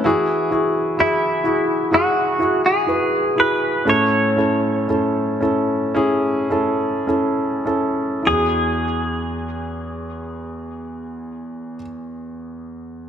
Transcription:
<<
  \new Staff \with { instrumentName = "Clean electric guitar" } { \time 4/4 \key e \major \tempo 4 = 55 r4 e'4 fis'8. gis'8. b'8 | cis''2.~ cis''8 r8 | gis'1 | }
  \new Staff \with { instrumentName = "Grand piano" } { \time 4/4 \key e \major <e' fis' gis'>8 <e' fis' gis'>8 <e' fis' gis'>8 <e' fis' gis'>8 <e' fis' gis'>8 <e' fis' gis'>8 <e' fis' b'>8 <e' fis' gis'>8 | <cis' e' a'>8 <cis' e' a'>8 <cis' e' a'>8 <cis' e' a'>8 <cis' e' gis'>8 <cis' e' a'>8 <cis' e' a'>8 <cis' e' a'>8 | <e' fis' gis'>1 | }
  \new Staff \with { instrumentName = "Grand piano" } { \clef bass \time 4/4 \key e \major e4. r2 r8 | a,4. r2 r8 | e,1 | }
>>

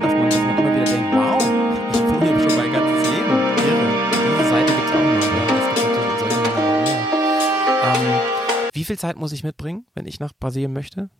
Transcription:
<<
  \new Staff \with { instrumentName = "Felt piano" } { \time 4/4 \key c \minor \tempo 4 = 110 ees'4 ees'4 c'8 bes4 bes8 | ees'4 ees'4 c'8 bes4 bes8 | ees'4 ees'4 c'8 bes4 bes8 | ees'4 ees'4 c'8 bes4 bes8 | }
  \new Staff \with { instrumentName = "String section" } { \time 4/4 \key c \minor <aes c' ees'>1 | <c g bes ees' d''>1~ | <c g bes ees' d''>1 | <aes c' g'>1 | }
  \new Staff \with { instrumentName = "Sub bass" } { \clef bass \time 4/4 \key c \minor bes,,1 | c,1~ | c,1 | aes,,1 | }
  \new DrumStaff \with { instrumentName = "Drums" } \drummode { \time 4/4 r8 hh8 r8 hh8 r8 hh8 r8 hh8 | r8 hh8 r8 hh8 r8 <hh toml>8 r8 <hh toml>8 | r8 <hh toml>8 r8 hh8 toml8 hh8 r8 hh16 toml16 | r8 hh8 r8 hh8 r8 <hh toml>8 r8 <hh toml>8 | }
>>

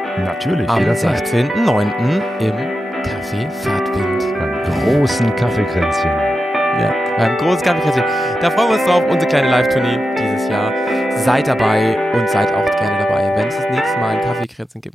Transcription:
<<
  \new Staff \with { instrumentName = "Electric slide guitar" } { \time 4/4 \key e \minor \tempo 4 = 83 r4 g'8 a'8 b'4. r8 | r4 g'8 fis'8 g'4 b'4 | d''4 d''8 b'8 a'8 b'8 b'4 | c''4 c''8 b'8 a'8 b'8 b'8. r16 |
a'8. b'8. d''16 d''4~ d''16 b'4 | }
  \new Staff \with { instrumentName = "Clean electric guitar" } { \time 4/4 \key e \minor <g b d' fis'>16 <b d' fis'>8. <g b d'>8 <g b d' fis'>16 <b d' fis'>8 <b d' fis'>16 <g b d' fis'>8 <g b d' fis'>8 <c g b e'>16 <g b e'>16 | <c g b e'>16 <g b e'>8. <c g b e'>8 <c g b e'>16 <g b e'>8 <g b e'>16 <c g b e'>8 <c g b e'>8 <c g b e'>16 <g b e'>16 | <e b d' g'>8 <e b d' g'>16 <b d' g'>16 <e b d' g'>8 <e b d' g'>16 <b d' g'>8. <e b d' g'>16 <b d' g'>16 <e b d' g'>8 <e b d' g'>8 | <a, g c' e'>8 <a, g c' e'>16 <g c' e'>16 <a, g c' e'>8 <a, g c' e'>16 <g c' e'>8. <a, g c' e'>16 <g c' e'>16 <a, g c' e'>8 <a, g c' e'>16 <g c' e'>16 |
<e d' g' b'>8 <e d' g' b'>16 <d' g' b'>16 <e d' g' b'>8 <e d' g' b'>16 <d' g' b'>8. <e d' g' b'>16 <d' g' b'>16 <e d' g' b'>8 <e d' g' b'>16 <d' g' b'>16 | }
>>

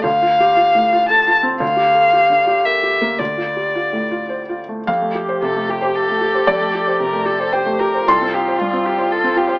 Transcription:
<<
  \new Staff \with { instrumentName = "Violin" } { \time 3/4 \key f \major \tempo 4 = 114 f''2 a''8 r8 | f''2 e''4 | d''2~ d''8 r8 | r4 a'8 g'8 a'4~ |
a'4 bes'8 a'8 c''8 bes'8 | a'8 g'8 f'8 g'8 a'8 g'8 | }
  \new Staff \with { instrumentName = "Viola" } { \time 3/4 \key f \major r2. | r2. | r2. | g'2.~ |
g'2. | f'2. | }
  \new Staff \with { instrumentName = "Felt piano" } { \time 3/4 \key f \major << { r2. | r2. | r2. | f''2. |
d''2 g''4 | c'''2. | } \\ { \tuplet 3/2 { d,8 f'8 g'8 f'8 a,8 f'8 a'8 f'8 c'8 } | \tuplet 3/2 { d,8 g'8 a'8 g'8 d8 g'8 bes'8 g'8 bes8 } | \tuplet 3/2 { d,8 f'8 g'8 f'8 a,8 f'8 c''8 f'8 a8 } | f,16 a16 g'16 c''16 c16 a16 g'16 c''8 a16 g'16 c''16 |
f,16 a16 g'16 c''16 c16 a16 g'16 c''8 a16 g'16 c''16 | c,16 c'16 f'16 c''16 g,16 c'16 f'16 c''8 c'16 f'16 c''16 | } >> }
>>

